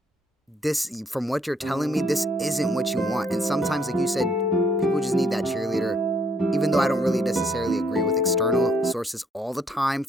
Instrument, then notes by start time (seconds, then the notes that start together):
nylon-string guitar
1.62 C3
1.95 G3 E4
2.62 G3 E4
2.97 C5
3.30 G3 E4
3.61 D3 B4
3.92 G3 F4
4.20 A4
4.51 G3 F4
4.82 G4
5.11 G3 F4
5.43 C3
5.73 G3 E4
6.39 G3 E4
6.73 C5
7.06 G3 E4
7.36 E2 B4
7.66 C4 E4
7.95 A4
8.25 C4 E4
8.52 G4
8.83 C4 E4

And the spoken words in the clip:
this from what you're telling me this isn't what you want and sometimes like you said people just need that cheerleader even though i don't really necessarily agree with external sources all the time